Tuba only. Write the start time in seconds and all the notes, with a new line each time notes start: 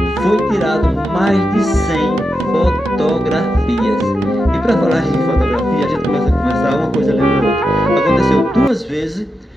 0.39 C#2
0.83 C2
1.29 G2
1.74 G1
2.20 F1
2.65 E1
3.11 B1
3.55 F1
4.02 G2
4.47 C2
4.92 C2
5.37 G1
5.82 E1
6.28 F1
6.73 B1
6.96 C2
7.19 C#2
7.64 G#1
8.09 C2
8.55 C2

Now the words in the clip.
Foi tirado mais de 100 fotografias. E para falar em fotografia, a gente começa a conversar, uma coisa lembra a outra. Aconteceu duas vezes,